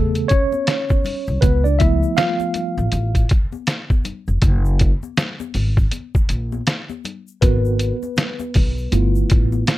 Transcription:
Already playing: upright bass E2, tine electric piano C#3 A3 B3 G#4 A4
0.15 closed hi-hat, shaker
0.28 tine electric piano C#4 C#5, kick, closed hi-hat, shaker
0.52 high conga, shaker
0.67 snare, closed hi-hat, shaker
0.90 kick, high conga, shaker
1.05 open hi-hat, low conga, shaker
1.27 upright bass C2, shaker
1.41 upright bass C#2, tine electric piano B3 B4, kick, closed hi-hat, shaker
1.64 tine electric piano D4 D5, shaker
1.79 tine electric piano F3 A3 B3 E4 E5, kick, closed hi-hat, shaker
2.03 high conga, shaker
2.17 tine electric piano F4 F5, snare, closed hi-hat, low conga, shaker
2.40 high conga, shaker
2.54 closed hi-hat, low conga, shaker
2.78 upright bass A1, shaker
2.92 upright bass A1, closed hi-hat, high conga, shaker
3.15 kick, closed hi-hat, shaker
3.29 kick, closed hi-hat, shaker
3.52 high conga, shaker
3.67 snare, closed hi-hat, shaker
3.90 kick, high conga, shaker
4.05 closed hi-hat, low conga, shaker
4.28 upright bass F1, shaker
4.42 upright bass F#1, kick, closed hi-hat, shaker
4.65 shaker
4.79 kick, closed hi-hat, shaker
5.03 high conga, shaker
5.17 snare, closed hi-hat, low conga, shaker
5.40 high conga, shaker
5.54 upright bass G#1, open hi-hat, low conga, shaker
5.77 kick, shaker
5.91 closed hi-hat, high conga, shaker
6.15 kick, shaker
6.29 upright bass A#1, closed hi-hat, shaker
6.52 high conga, shaker
6.67 snare, closed hi-hat, shaker
6.90 high conga, shaker
7.05 closed hi-hat, low conga, shaker
7.28 shaker
7.41 upright bass G#1, tine electric piano B3 F#4 A#4 B4, kick, closed hi-hat, shaker
7.65 shaker
7.79 closed hi-hat, shaker
8.03 high conga, shaker
8.17 snare, closed hi-hat, low conga, shaker
8.40 high conga, shaker
8.54 upright bass B1, kick, open hi-hat, low conga, shaker
8.78 shaker
8.92 upright bass G1, tine electric piano A3 B3 E4 F4, closed hi-hat, high conga, shaker
9.15 shaker
9.30 upright bass A1, kick, closed hi-hat, shaker
9.52 high conga, shaker
9.67 snare, closed hi-hat, shaker

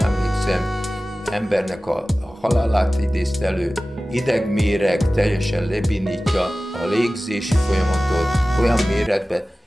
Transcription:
Already playing: tine electric piano G#3
0.00 fingered electric bass G#1, tine electric piano D#4 F#4, tenor saxophone F#4, kick, closed hi-hat
0.05 tine electric piano A#4 B4
0.42 closed hi-hat
0.84 closed hi-hat
1.26 cross-stick, closed hi-hat
1.68 closed hi-hat
2.09 kick, closed hi-hat
2.47 tine electric piano C#3 G#3
2.51 fingered electric bass C#2, tine electric piano E4 D#5, kick, closed hi-hat
2.55 tine electric piano F#4 B4
2.93 closed hi-hat
3.34 closed hi-hat
3.76 cross-stick, closed hi-hat
3.98 clean electric guitar B3 G#4
4.17 clean electric guitar D#4 B4, closed hi-hat
4.39 clean electric guitar E4 C#5
4.59 fingered electric bass G1, kick, closed hi-hat
4.99 fingered electric bass G#1, tine electric piano G#3 D#4 F#4 A#4, kick, closed hi-hat
5.04 tine electric piano B4
5.43 closed hi-hat
5.84 kick, closed hi-hat
6.06 clean electric guitar F#4 D#5
6.26 clean electric guitar D#4 B4, tenor saxophone G#4, kick, snare
6.48 clean electric guitar B3 G#4
6.74 tenor saxophone A#4
6.85 tenor saxophone G#4
6.94 tenor saxophone F#4
7.05 tenor saxophone G#4
7.49 fingered electric bass C#2, tine electric piano C#3 G#3 D#5, analog synth pad E3 B3 F#4 D#5, kick, closed hi-hat, crash
7.54 tine electric piano E4 F#4 B4, tenor saxophone F#4
7.94 closed hi-hat
8.34 fingered electric bass B1, kick, closed hi-hat
8.77 tenor saxophone E4, snare, closed hi-hat

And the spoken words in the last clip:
emlékszem, embernek a, a halálát idézte elő, idegméreg teljesen lebinítja a légzési folyamatot olyan méretbe,